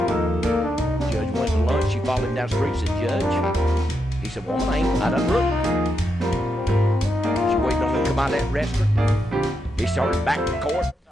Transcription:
Already playing: F4
0.08 D#2 F3 A#3 D#4 A4, ride
0.30 G3
0.43 D2 A#3 D#4 A4 D5, hi-hat pedal, ride
0.64 D4
0.78 C2 D#4, ride
0.99 D4, snare
1.12 F2 C4, ride
1.34 A#3, snare
1.47 D#2 A3, hi-hat pedal, ride
1.67 G3 G#3 D4 G4 C5, ride
1.81 G2, hi-hat pedal, ride
2.04 snare
2.16 A#2 G#3 D4 G4 C5, ride
2.51 G#2 G3 C4 F4 A#4, hi-hat pedal, ride
2.63 F2
2.74 D#2
2.86 G2 D#4, ride
3.08 C4, ride
3.20 F2 G3 C4 D4 F4 A#4, ride
3.43 G3
3.54 D#2 G3 C4 F4 A#4, hi-hat pedal, ride
3.66 snare
3.77 snare, ride
3.89 C2, hi-hat pedal, ride
4.12 ride
4.24 A#1, ride
4.48 C4
4.59 G1, snare, hi-hat pedal
4.70 snare
4.81 G3 C4 F4 A#4, snare
4.93 A#1 D#4, snare, hi-hat pedal
5.05 mid tom
5.16 F3 A#3 D#4 G#4, snare
5.28 C2 F4, kick, crash
5.51 D#4
5.64 D#2 F3 A#3 D#4 G#4, hi-hat pedal, ride
5.86 ride
5.98 F2, hi-hat pedal, ride
6.20 G3 C4 F4 A#4, snare
6.32 A#2, ride
6.57 C4
6.67 G#2 G3 C4 F4 A#4, ride
7.01 G2 D#4, hi-hat pedal, ride
7.23 A#3 D#4 G#4 D5, ride
7.35 F2 F4, ride
7.58 D#4, muted upright bass stroke, kick
7.70 D2, hi-hat pedal, ride
7.94 G3 C4 F4 A#4
8.04 C2, hi-hat pedal, ride
8.16 snare
8.27 G3 C4 F4 A#4, snare, ride
8.38 A#1, ride
8.61 snare
8.74 G#1, snare, hi-hat pedal, ride
8.96 A#3 D#4 G#4 D5, kick
9.08 A#1, ride
9.31 D3 G3 C4 F4 G4
9.43 D2, snare, ride
9.65 kick
9.77 F2, hi-hat pedal, ride
9.84 E5
10.01 G3 C4 F4 A4 D5
10.12 E2, hi-hat pedal, ride
10.35 G3 C4 F4 A4 C5, ride
10.46 D2, ride
10.53 E5
10.69 ride
10.74 F5
10.81 C2, hi-hat pedal

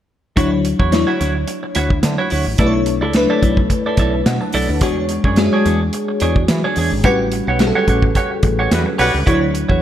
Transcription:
0.36 D2 F#3 D4 E4 F#4 C#5, kick, closed hi-hat
0.51 muted clean electric guitar stroke
0.65 muted clean electric guitar stroke, closed hi-hat
0.79 E2 E4 F#4 C#5, kick
0.92 F#3 D4 E4 C#5, muted clean electric guitar stroke, snare, closed hi-hat
1.07 E4 F#4 C#5
1.20 D2 E4 F#4 C#5, snare, closed hi-hat
1.35 muted clean electric guitar stroke
1.48 muted clean electric guitar stroke, closed hi-hat
1.63 muted clean electric guitar stroke
1.75 D2 E4 F#4 C#5, snare, closed hi-hat
1.90 muted clean electric guitar stroke, kick
2.03 D3, muted clean electric guitar stroke, snare, closed hi-hat
2.18 E4 F#4 C#5
2.30 D2 E4 F#4 C#5, open hi-hat
2.46 A1, muted clean electric guitar stroke
2.58 B1 A3 D4 E4 A4 B4 D5, kick, closed hi-hat
2.66 C#5
2.74 muted clean electric guitar stroke
2.86 muted clean electric guitar stroke, closed hi-hat
3.01 C#2 E4 A4 D5
3.13 A3 D4 E4 B4, muted clean electric guitar stroke, snare, closed hi-hat
3.30 E4 A4 D5
3.43 B1 E4 A4 D5, kick, closed hi-hat
3.57 muted clean electric guitar stroke, kick
3.70 muted clean electric guitar stroke, kick, closed hi-hat
3.86 E4 A4 D5
3.97 B1 E4 A4 D5, kick, closed hi-hat
4.14 muted clean electric guitar stroke
4.26 B2 F#5, muted clean electric guitar stroke, snare, closed hi-hat
4.41 A5, muted clean electric guitar stroke
4.53 B1 E4 A4 D5, open hi-hat
4.69 D2, muted clean electric guitar stroke
4.81 E2 G#3 D4 F#4 G#4 C#5, kick, closed hi-hat
4.97 muted clean electric guitar stroke
5.09 muted clean electric guitar stroke, closed hi-hat
5.24 F#2 D4 G#4 C#5, kick
5.36 G#3 D4 F#4 G#4, muted clean electric guitar stroke, snare, closed hi-hat
5.53 D4 G#4 C#5
5.65 E2 D4 G#4 C#5, snare, closed hi-hat
5.81 muted clean electric guitar stroke
5.93 muted clean electric guitar stroke, closed hi-hat
6.08 muted clean electric guitar stroke
6.20 E2 D4 G#4 C#5, closed hi-hat
6.36 muted clean electric guitar stroke, kick
6.48 E3, muted clean electric guitar stroke, snare, closed hi-hat
6.64 D4 G#4 C#5
6.76 E2 D4 G#4 C#5, open hi-hat
6.91 G#1, muted clean electric guitar stroke
7.04 A1 G3 C#4 F#4 G4 B4 C#5 F#5, kick, closed hi-hat
7.20 muted clean electric guitar stroke
7.32 muted clean electric guitar stroke, closed hi-hat
7.47 B1 G4 C#5 F#5
7.59 G3 C#4 F#4 G#4, muted clean electric guitar stroke, snare, closed hi-hat
7.67 A4
7.75 G4 C#5 F#5
7.88 A1 G4 C#5 F#5, kick, closed hi-hat
8.02 muted clean electric guitar stroke, kick
8.15 G4 C#5 F#5, kick, closed hi-hat
8.32 muted clean electric guitar stroke
8.43 A1, muted clean electric guitar stroke, kick, closed hi-hat
8.59 G4 C#5 F#5
8.71 E2 G3 F#4 B4, muted clean electric guitar stroke, snare, closed hi-hat
8.86 muted clean electric guitar stroke
8.98 B1 G3 F#4 G4 B4 C#5 F#5, open hi-hat
9.14 C#2, muted clean electric guitar stroke
9.26 D2 F#3 D4 E4 F#4 C#5, kick, closed hi-hat
9.41 muted clean electric guitar stroke
9.54 muted clean electric guitar stroke, closed hi-hat
9.69 E2 E4 F#4 C#5, kick

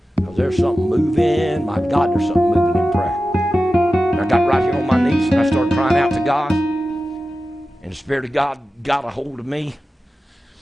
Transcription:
0.18 G#4
0.38 F#4
0.58 F4
0.77 F#4
0.97 D#4
1.17 F4
1.37 F#4
1.56 D#4
1.76 C#4
1.96 F4
2.15 D#4
2.35 F4
2.55 F4
2.75 F#4
2.94 G#4
3.34 G#4
3.54 F#4
3.74 F4
3.93 F#4
4.13 D#4
4.33 F4
4.53 F#4
4.73 D#4
4.91 B3
5.12 D#4
5.31 C#4
5.51 D#4
5.71 D#4
5.90 F4
6.11 D#4
6.50 D#4

